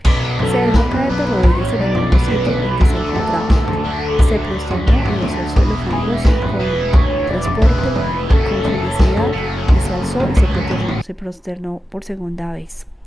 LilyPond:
<<
  \new Staff \with { instrumentName = "Analog synth lead" } { \time 4/4 \key b \dorian \tempo 4 = 87 r8 a'8 b'4 cis''8 d''8 b'4 | a'2. r4 | r8 gis'8 b'4 cis''8 d''8 b'4 | a'2. r4 | }
  \new Staff \with { instrumentName = "Overdriven electric guitar" } { \clef bass \time 4/4 \key b \dorian <b, fis b d'>4. <b, fis b d'>4. <b, fis b d'>4 | <d fis a d'>4. <d fis a d'>4. <d fis a d'>4 | <e gis b e'>4. <e gis b e'>4. <e gis b e'>4 | <fis, cis fis a cis'>4. <fis, cis fis a cis'>4. <fis, cis fis a cis'>4 | }
  \new Staff \with { instrumentName = "Picked electric bass" } { \clef bass \time 4/4 \key b \dorian b,,8 b,,8 e,8 b,,8 a,,8 b,,8 b,,8 b,,8 | d,8 d,8 d,8 d,8 d,8 d,8 a,,8 d,8 | e,,8 e,,8 a,,8 e,,8 d,8 e,,8 e,,8 eis,,8 | fis,,8 fis,,8 fis,,8 fis,,8 fis,,8 fis,,8 cis,8 a,,8 | }
  \new DrumStaff \with { instrumentName = "Drums" } \drummode { \time 4/4 <cymc bd tomfh>8 tomfh8 <bd sn>16 tomfh8. <bd tomfh>8. tomfh16 <bd toml>16 tomfh16 toml8 | <bd tomfh>8 tomfh8 <bd sn>16 tomfh8. <bd tomfh>8. tomfh16 <bd toml>16 tomfh16 toml8 | <bd tomfh>8 tomfh8 <bd sn>16 tomfh8. <bd tomfh>8. tomfh16 <bd toml>16 tomfh16 toml8 | <bd tomfh>8 <tomfh toml>8 <bd sn>16 tomfh8. <bd tomfh>8. tomfh16 <bd toml>16 tomfh16 toml16 toml16 | }
>>